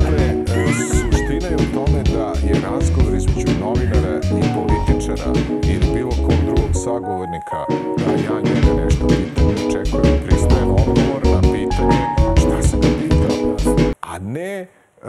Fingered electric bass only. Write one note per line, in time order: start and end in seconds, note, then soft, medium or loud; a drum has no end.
0.10 0.17 E2 medium
0.19 0.30 D#2 medium
0.34 muted fingered electric bass stroke soft
0.47 0.62 F#2 medium
0.66 0.77 A#2 medium
0.93 1.01 E1 medium
1.03 1.11 F#1 medium
1.12 1.43 G#1 medium
1.49 1.69 B1 medium
1.87 1.95 D#2 medium
1.97 2.05 G#2 medium
2.06 2.17 G#1 loud
2.34 2.50 C#2 medium
2.68 muted fingered electric bass stroke soft
2.81 2.97 E2 medium
3.00 3.31 F#1 loud
3.38 3.57 A#1 medium
3.75 3.83 C#2 medium
3.85 3.93 F#2 medium
3.94 4.05 D#2 medium
4.09 muted fingered electric bass stroke soft
4.23 4.38 F#2 medium
4.42 4.53 A#2 medium
4.69 4.77 E1 medium
4.78 4.86 F#1 medium
4.88 5.19 G#1 medium
5.26 5.45 B1 medium
5.63 5.71 D#2 medium
5.72 5.80 G#2 medium
5.82 5.93 G#1 medium
5.96 muted fingered electric bass stroke soft
6.10 6.26 C#2 medium
6.30 6.41 E2 medium
6.57 6.65 F#1 medium
6.67 6.74 E1 medium
8.63 8.94 G#1 loud
9.00 9.19 B1 medium
9.38 9.46 D#2 medium
9.47 9.55 G#2 loud
9.71 muted fingered electric bass stroke soft
9.84 10.00 G#1 medium
10.03 10.15 C#2 medium
10.31 10.39 F#1 medium
10.39 10.50 E1 medium
10.50 10.81 F#1 loud
10.87 11.06 A#1 medium
11.24 11.32 C#2 medium
11.34 11.42 F#2 loud
11.58 muted fingered electric bass stroke medium
11.70 11.86 F#1 medium
11.90 12.01 A#1 medium
12.18 12.26 E1 medium
12.27 12.35 F#1 loud
12.37 12.68 G#1 loud
12.74 12.93 B1 medium
13.11 13.19 D#2 medium
13.21 13.28 G#2 medium
13.44 muted fingered electric bass stroke medium
13.58 13.93 G#1 medium